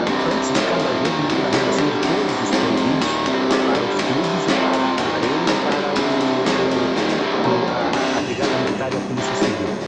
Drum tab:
CC |----------------|----------------|----------------|----------------|
RD |x-x-x-x-x-x-x-x-|x-x-x-x-x-x-x-x-|x-x-x-x-x-x-x-x-|x-x-x-x---------|
HH |----------------|----------------|----------------|----------------|
SD |-o--o-------o---|-o--o-------o---|----o-------o---|-o--o---oo------|
T1 |----------------|----------------|----------------|-----------o----|
T2 |----------------|----------------|----------------|------------o---|
FT |----------------|----------------|----------------|--------------oo|
BD |o-------o-o---o-|o-------o-o---o-|o-------o-o---o-|o---------------|

CC |x---------------|
RD |----------------|
HH |--o-o-o-o-o-o-o-|
SD |----o-------o--o|
T1 |----------------|
T2 |----------------|
FT |----------------|
BD |o-o---o-o-------|